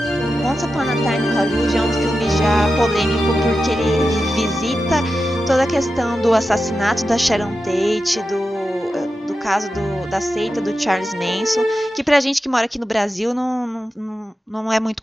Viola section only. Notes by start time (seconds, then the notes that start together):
0.04 D4 F4
0.22 A#3 D4
0.41 D4 F4
0.59 A#3 D4
0.76 D4 F4
0.95 A#3 D4
1.15 D4 F4
1.32 A#3 D4
1.51 D4 F4
1.69 A#3 D4
1.88 D4 F4
2.05 A#3 D4
2.23 G3 G4
2.40 A#3 D#4
2.59 G3 G4
2.77 A#3 D#4
2.97 G3 G4
3.16 A#3 D#4
3.35 G3 G4
3.55 A#3 D#4
3.77 D#4 G4
3.97 C4 D#4
4.20 D#4 G4
4.43 C4 D#4
4.65 A#3 F4
4.89 A#3 C4
5.13 A#3 F4
5.36 A#3 C4
5.59 A#3 F4
5.82 A#3 C4
6.04 A#3 F4
6.26 A#3 C4
6.48 A3 F4
6.69 C4 A4
6.91 A3 F4
7.12 C4 A4
8.16 A#3 F4
8.94 A#3 F4
10.49 A#3 F4
11.27 A#3 F4